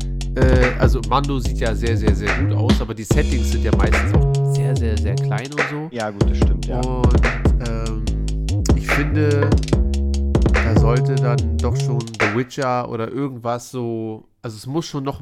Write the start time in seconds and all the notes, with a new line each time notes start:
Already playing: F#1
0.01 closed hi-hat
0.21 closed hi-hat
0.42 F#1, kick, closed hi-hat
0.49 F#1, kick, closed hi-hat
0.56 closed hi-hat
0.62 cross-stick, clap, closed hi-hat
0.83 F#1, kick
1.04 closed hi-hat
1.24 closed hi-hat
1.45 G#1, closed hi-hat
1.66 closed hi-hat
1.87 G#2, closed hi-hat
1.98 G#1
2.07 G#1, kick, closed hi-hat
2.28 clap, closed hi-hat
2.39 G#2
2.69 kick, snare
3.11 C#2, kick, closed hi-hat, crash
3.32 closed hi-hat
3.52 closed hi-hat
3.73 C#2, kick, closed hi-hat
3.80 closed hi-hat
3.84 C#2, kick, closed hi-hat
3.94 cross-stick, clap, closed hi-hat
4.04 G#2
4.14 C#3, kick
4.35 closed hi-hat
4.55 closed hi-hat
4.76 D#2, closed hi-hat
4.97 closed hi-hat
5.08 C#3
5.18 closed hi-hat
5.38 closed hi-hat
5.45 closed hi-hat
5.52 closed hi-hat
5.59 cross-stick, clap, closed hi-hat
6.00 closed hi-hat
6.21 C#2, kick, closed hi-hat
6.42 F#1, kick, closed hi-hat
6.63 closed hi-hat
6.83 closed hi-hat
7.04 F#1, kick, closed hi-hat
7.11 F#1, kick, closed hi-hat
7.18 closed hi-hat
7.25 cross-stick, clap, closed hi-hat
7.45 F#1, kick
7.66 closed hi-hat
7.86 closed hi-hat
8.07 G#1, closed hi-hat
8.28 closed hi-hat
8.49 G#2, closed hi-hat
8.60 G#1
8.69 G#1, kick, closed hi-hat
8.90 clap, closed hi-hat
9.11 G#2
9.31 closed hi-hat
9.42 cross-stick
9.52 G#1, kick, closed hi-hat, open hi-hat
9.58 closed hi-hat
9.63 closed hi-hat
9.68 closed hi-hat
9.73 C#2, kick
9.94 closed hi-hat
10.14 closed hi-hat
10.35 C#2, kick, closed hi-hat
10.42 C#2, kick, closed hi-hat
10.49 closed hi-hat
10.56 cross-stick, clap, closed hi-hat
10.67 G#2
10.76 C#3, kick
10.97 closed hi-hat
11.17 closed hi-hat
11.38 D#2, closed hi-hat
11.59 closed hi-hat
11.70 C#3
11.80 closed hi-hat
12.00 closed hi-hat
12.07 closed hi-hat
12.14 closed hi-hat
12.21 cross-stick, clap, closed hi-hat